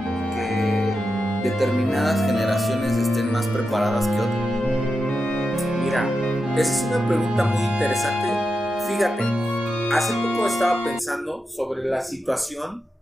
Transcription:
X:1
M:4/4
L:1/16
Q:1/4=65
K:Fm
V:1 name="Violin"
g4 f4 =e4 =d4 | c6 e2 d2 c e f2 z2 | a8 f' d' e'2 d'3 b |]
V:2 name="Violin"
B4 A2 c2 B2 =d2 c2 B2 | A4 c2 c6 A4 | f4 e4 d4 f4 |]
V:3 name="Pipe organ"
[A,Cc]8 [B,=EB]8 | [A,Fc]16 | [A,Fc]8 [FB]8 |]
V:4 name="Pipe organ" clef=bass
F,,2 A,,2 G,,2 A,,2 G,,2 =A,,2 B,,2 A,,2 | A,,2 B,,2 C,2 D,2 F,2 D,2 C,2 B,,2 | A,,4 A,4 B,,4 B,4 |]
V:5 name="Cello" clef=bass
F,,2 A,,2 G,,2 A,,2 G,,2 =A,,2 B,,2 A,,2 | A,,2 B,,2 C,2 D,2 F,2 D,2 C,2 B,,2 | A,,4 A,4 B,,4 B,4 |]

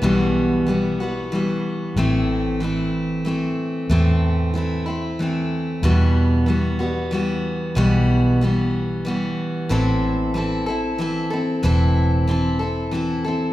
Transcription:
X:1
M:3/4
L:1/8
Q:1/4=93
K:Em
V:1 name="Steel-string acoustic guitar"
[E,,B,,E,G,B,F]2 [E,G,B,F] [E,G,B,F] [E,G,B,F]2 | [A,,E,A,CE]2 [E,A,CE]2 [E,A,CE]2 | [A,,E,A,CE]2 [E,A,CE] [A,CE] [E,A,CE]2 | [E,,B,,E,G,B,F]2 [E,G,B,F] [E,G,B,F] [E,G,B,F]2 |
[E,,B,,E,G,B,F]2 [E,G,B,F]2 [E,G,B,F]2 | [A,,E,CEA]2 [E,CEA] [CEA] [E,CEA] [CEA] | [A,,E,CEA]2 [E,CEA] [CEA] [E,CEA] [CEA] |]
V:2 name="Fingered electric bass" clef=bass
B,,,6 | A,,,6 | E,,6 | E,,6 |
B,,,6 | A,,,6 | E,,,6 |]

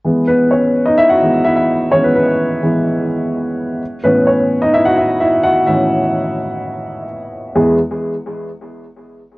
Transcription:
X:1
M:4/4
L:1/16
Q:1/4=128
K:E
V:1 name="Upright piano"
z2 [B,B]2 [Cc]3 [Dd] [Ee] [Ff]3 [Ee] [Ee]3 | [Cc] [B,B] [B,B]8 z6 | z2 [B,B]2 [Cc]3 [Dd] [Ee] [Ff] [Ee]2 [Ee]2 [Ff]2 | [Ee]12 z4 |
[G,B,EG]2 z12 z2 |]
V:2 name="Upright piano" clef=bass
[E,G,B,]6 z4 [E,G,B,]2 z4 | [E,G,B,]6 [E,G,B,]2 z8 | z2 [A,,E,C]12- [A,,E,C]2 | [A,,E,C]2 z12 z2 |
E,,2 z12 z2 |]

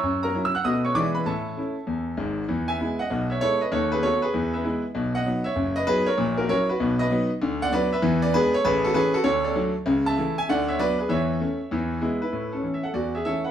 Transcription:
X:1
M:4/4
L:1/16
Q:"Swing" 1/4=195
K:A
V:1 name="Grand piano"
[c_bc']2 [^A^a]3 e' [ff']2 [^d^d']2 [cc']2 [=d=d']2 [=B=b]2 | [Aea]12- [Aea]2 z2 | [K:E] z2 [eg]4 [df]4 [ce]2 [Ac]2 [Bd]2 | [Ac]2 [GB]2 [Ac]2 [GB]4 [Be]4 z2 |
z2 [df]4 [ce]4 [Bd]2 [GB]2 [^Ac]2- | [^Ac]2 [FA]2 [Ac]2 [FB]4 [Bd]4 z2 | [K:A] z2 [df]2 [Bd]2 [Be]4 [Bd]2 [GB]2 [Ac]2 | [GB]2 [FA]2 [GB]2 [FA]2 [Ac]2 [Ad]4 z2 |
z2 [ea]4 [eg]2 [df]2 [ce]2 [Bd]2 [GB]2 | [ce]12 z2 [EB]2- | [EB]2 [CA]3 e [Af]2 [Fd]2 [Ge]2 [Ae]2 [Bf]2 |]
V:2 name="Grand piano" clef=bass
F,,4 [F,CE]4 [B,,A,B,F]4 [E,G,B,E]4 | A,,4 [A,CE]4 E,,4 [G,,,G,,]4 | [K:E] [E,,E,]4 [G,B,E]4 [B,,,B,,]4 [G,B,E]4 | [D,,D,]4 [A,B,F]4 [E,,E,]4 [G,B,E]4 |
[B,,,B,,]4 [F,B,D]4 [F,,,F,,]4 [F,B,D]4 | [^A,,,^A,,]4 [F,CE]4 [B,,,B,,]4 [F,B,D]4 | [K:A] [D,,D,]4 [F,B,D]4 [E,,E,]4 [G,B,D]4 | [A,,,A,,]4 [E,A,C]4 [D,,D,]4 [F,A,D]4 |
[C,,C,]4 [E,A,E]4 [D,,D,]4 [F,B,D]4 | [E,,E,]4 [A,C]4 [E,,E,]4 [G,B,E]4 | A,,4 [E,A,C]4 E,,4 [E,A,C]4 |]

